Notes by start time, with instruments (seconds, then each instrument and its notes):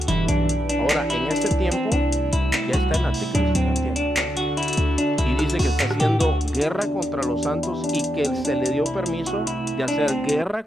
0.01 closed hi-hat
0.08 808-style bass E1, analog polysynth B1 G2 E3, analog synth pad E3 E4 G4 B4, clean electric guitar E4, closed hi-hat
0.28 808-style bass B1, clean electric guitar D4, closed hi-hat
0.49 closed hi-hat
0.69 clean electric guitar D4, closed hi-hat
0.90 clap, closed hi-hat
1.10 clean electric guitar E4, closed hi-hat
1.31 clean electric guitar D4, closed hi-hat
1.36 closed hi-hat
1.41 closed hi-hat
1.46 closed hi-hat
1.51 808-style bass C2, closed hi-hat
1.71 analog synth pad C3 G3 A3, clean electric guitar C4, closed hi-hat
1.92 808-style bass C2, clean electric guitar D4, closed hi-hat
2.12 closed hi-hat
2.33 808-style bass C2, clean electric guitar E4, closed hi-hat
2.53 clap, closed hi-hat
2.73 808-style bass C2, clean electric guitar F#4, closed hi-hat
2.94 808-style bass C2, clean electric guitar E4, closed hi-hat
3.14 open hi-hat
3.35 808-style bass D2, analog polysynth D2 A2 F#3, analog synth pad D3 D4 F#4 A4, clean electric guitar D4, closed hi-hat
3.55 808-style bass D2, clean electric guitar C4, closed hi-hat
3.76 closed hi-hat
3.96 clean electric guitar D4, closed hi-hat
4.16 clap, closed hi-hat
4.37 clean electric guitar F#4, closed hi-hat
4.57 clean electric guitar E4, closed hi-hat
4.63 closed hi-hat
4.68 closed hi-hat
4.73 closed hi-hat
4.77 808-style bass D2, closed hi-hat
4.98 clean electric guitar D4, closed hi-hat
5.18 808-style bass C2, clean electric guitar E4, closed hi-hat
5.39 cross-stick, closed hi-hat
5.50 closed hi-hat
5.59 808-style bass D2, clean electric guitar F#4, open hi-hat
5.79 808-style bass A2, clap, closed hi-hat
5.91 cross-stick
6.00 808-style bass A2, clean electric guitar G4, closed hi-hat
6.20 808-style bass D2, clean electric guitar F#4, closed hi-hat
6.41 closed hi-hat
6.48 closed hi-hat
6.55 closed hi-hat
6.61 analog synth pad E2 E3 B3 G4, clean electric guitar E4, closed hi-hat
6.81 clean electric guitar D4, closed hi-hat
7.02 closed hi-hat
7.22 clean electric guitar D4, closed hi-hat
7.43 closed hi-hat
7.63 clean electric guitar E4, closed hi-hat
7.84 clean electric guitar D4, closed hi-hat
7.89 closed hi-hat
7.95 closed hi-hat
7.99 closed hi-hat
8.04 closed hi-hat
8.25 analog synth pad C2 C3 A3 E4, clean electric guitar C4, closed hi-hat
8.45 clean electric guitar D4, closed hi-hat
8.66 closed hi-hat
8.86 clean electric guitar E4, closed hi-hat
9.06 closed hi-hat
9.26 clean electric guitar F#4, closed hi-hat
9.47 clean electric guitar E4, closed hi-hat
9.67 closed hi-hat
9.88 analog synth pad D2 D3 F#4, clean electric guitar D4, closed hi-hat
10.08 clean electric guitar C4, closed hi-hat
10.29 closed hi-hat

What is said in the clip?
Ahora, en este tiempo ya está el anticristo en la tierra. Y dice que está haciendo guerra contra los santos y que se le dio permiso de hacer guerra